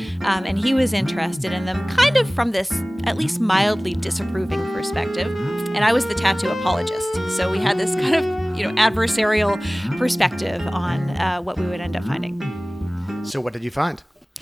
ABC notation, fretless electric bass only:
X:1
M:4/4
L:1/16
Q:"Swing 16ths" 1/4=108
K:Fm
V:1 name="Fretless electric bass" clef=bass
F,, z2 F,, z F,,2 F,3 F,,2 F,,2 D,2 | F,, z2 F,, z F,,2 F,3 F,,2 F,,2 =E,,2 | F,, z2 F,, z F,,2 F,3 F,,2 F,,2 A,,2 | F,, z2 F,, z F,,2 F,3 F,,2 F,,2 =A,,2 |
F,, z2 F,, z F,,2 F,3 F,,2 F,,2 D,2 | F,, z2 F,, z F,,2 F,3 F,,2 F,,2 A,,2 |]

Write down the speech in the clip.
Um, and he was interested in them kind of from this at least mildly disapproving perspective. And I was the tattoo apologist. So we had this kind of, you know, adversarial perspective on uh, what we would end up finding. So what did you find?